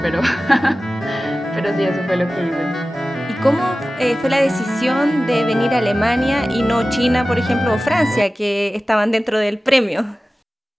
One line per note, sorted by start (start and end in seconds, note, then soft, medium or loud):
0.00 0.14 D2 medium
0.00 0.15 D2 medium
0.00 0.20 D4 soft
0.00 0.70 F#4 medium
0.15 0.23 E2 medium
0.15 0.35 E2 soft
0.36 0.44 F#2 medium
0.36 0.57 F#2 medium
0.36 0.53 A3 soft
0.36 0.68 D4 soft
0.59 0.79 G2 medium
0.59 0.78 G2 soft
0.80 0.99 A2 medium
0.80 1.03 A2 medium
0.80 1.00 E4 medium
1.01 1.21 C#3 soft
1.01 1.22 C#3 medium
1.01 1.48 A3 soft
1.01 1.48 C#4 soft
1.01 1.48 E4 soft
1.01 1.22 G4 medium
1.23 1.31 D3 medium
1.23 1.42 D3 soft
1.23 1.43 F#4 medium
1.44 1.67 E3 medium
1.44 1.63 E3 medium
1.44 1.67 E4 medium
1.65 1.86 D3 medium
1.65 1.85 D3 soft
1.65 1.96 A3 soft
1.65 1.97 C#4 soft
1.65 1.97 E4 soft
1.65 1.88 G4 medium
1.86 1.95 C#3 medium
1.86 2.06 C#3 medium
1.86 2.07 A4 medium
2.07 2.28 B2 medium
2.07 2.27 B2 soft
2.07 2.17 G#4 medium
2.29 2.37 C#3 medium
2.29 2.49 C#3 medium
2.29 2.76 D4 soft
2.29 2.76 E4 soft
2.29 2.43 F#4 medium
2.42 2.51 E4 medium
2.50 2.71 D3 medium
2.50 2.70 D3 medium
2.50 2.72 G#4 medium
2.72 2.91 E3 medium
2.72 2.93 E3 medium
2.72 2.83 F#4 medium
2.94 3.15 C#3 medium
2.94 3.13 C#3 medium
2.94 3.25 D4 soft
2.94 3.25 E4 soft
2.94 3.17 E4 medium
3.15 3.23 B2 medium
3.15 3.35 B2 medium
3.15 3.39 D4 medium
3.37 3.58 A2 medium
3.37 3.57 A2 medium
3.37 3.61 E4 loud
3.58 3.66 B2 medium
3.58 3.78 B2 soft
3.58 4.05 C#4 soft
3.58 3.80 C#4 medium
3.58 4.05 E4 soft
3.80 3.99 C#3 medium
3.80 3.88 C#3 medium
3.80 4.00 D4 medium
4.01 4.10 D3 medium
4.01 4.21 D3 medium
4.01 4.22 E4 medium
4.23 4.42 E3 medium
4.23 4.32 E3 medium
4.23 4.54 C#4 soft
4.23 4.54 E4 medium
4.23 4.37 F#4 medium
4.36 4.47 G4 medium
4.44 4.64 F#3 medium
4.44 4.65 F#3 medium
4.44 4.67 F#4 medium
4.65 4.85 A3 medium
4.65 4.87 A3 medium
4.65 5.30 E4 loud
4.87 5.06 F#3 medium
4.87 5.11 F#3 medium
4.87 5.34 C#4 soft
4.87 5.34 E4 medium
5.08 5.27 E3 medium
5.08 5.29 E3 medium
5.30 5.49 D3 medium
5.30 5.38 D3 medium
5.30 5.52 E5 loud
5.51 5.71 C#3 medium
5.51 5.72 C#3 medium
5.51 5.82 C#4 soft
5.51 5.83 E4 soft
5.51 5.73 G5 loud
5.73 5.94 B2 medium
5.73 5.92 B2 medium
5.73 5.94 F#5 medium
5.94 6.02 E2 medium
5.94 6.14 E2 medium
5.94 6.37 G5 loud
6.16 6.37 D2 medium
6.16 6.36 D2 medium
6.16 6.63 C4 soft
6.16 6.63 E4 soft
6.37 6.57 C2 medium
6.37 6.46 C2 medium
6.37 6.58 F#5 medium
6.59 6.79 C2 medium
6.59 6.80 C2 medium
6.59 6.84 E5 loud
6.80 7.00 D2 medium
6.80 7.02 D2 medium
6.80 7.12 C4 soft
6.80 7.12 E4 medium
6.80 7.02 F#5 medium
7.02 7.23 E2 medium
7.02 7.22 E2 medium
7.02 7.24 G5 medium
7.25 7.47 F#2 medium
7.25 7.44 F#2 medium
7.25 7.48 F#5 loud
7.45 7.65 G2 medium
7.45 7.67 G2 medium
7.45 7.61 C4 soft
7.45 7.93 D4 soft
7.45 7.93 A4 medium
7.45 7.70 G5 loud
7.67 7.87 B2 medium
7.67 7.89 B2 medium
7.67 7.88 A5 loud
7.89 8.08 A2 medium
7.89 8.12 A2 medium
7.89 8.22 B5 loud
8.10 8.22 B2 medium
8.10 8.22 C4 soft
8.10 8.22 D4 soft
8.10 8.22 A4 soft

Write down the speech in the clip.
pero, pero sí, eso fue lo que hice. ¿Y cómo eh, fue la decisión de venir a Alemania y no China, por ejemplo, o Francia, que estaban dentro del premio?